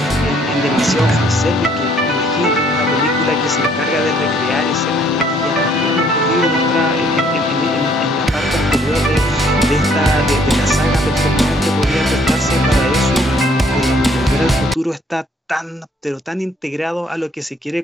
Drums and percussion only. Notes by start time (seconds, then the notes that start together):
0.00 snare
0.10 closed hi-hat
0.77 snare
0.88 high tom
0.99 mid tom
1.09 floor tom
8.28 kick, crash
8.51 closed hi-hat
8.73 snare, closed hi-hat, tambourine
8.95 closed hi-hat
9.17 kick, closed hi-hat
9.39 closed hi-hat
9.62 snare, closed hi-hat, tambourine
9.84 closed hi-hat
10.06 kick, closed hi-hat
10.28 closed hi-hat
10.51 snare, closed hi-hat, tambourine
10.63 snare
10.72 closed hi-hat
10.95 kick, closed hi-hat
11.17 closed hi-hat
11.39 snare, closed hi-hat, tambourine
11.62 closed hi-hat
11.83 kick, crash
12.06 closed hi-hat
12.28 snare, closed hi-hat, tambourine
12.50 closed hi-hat
12.72 kick, closed hi-hat
12.94 closed hi-hat
13.16 snare, closed hi-hat, tambourine
13.38 closed hi-hat
13.59 kick, closed hi-hat
13.83 closed hi-hat
14.05 snare, closed hi-hat, tambourine
14.17 snare
14.27 kick, closed hi-hat
14.49 kick, closed hi-hat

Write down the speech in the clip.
en, demasiado fanservice, que imagínate una película que se encarga de recrear escenas que ya habían ocurrido en otra, en, la parte anterior de, esta, de, la saga, perfectamente podía prestarse para eso, pero en Volver al Futuro está tan, pero tan integrado a lo que se quiere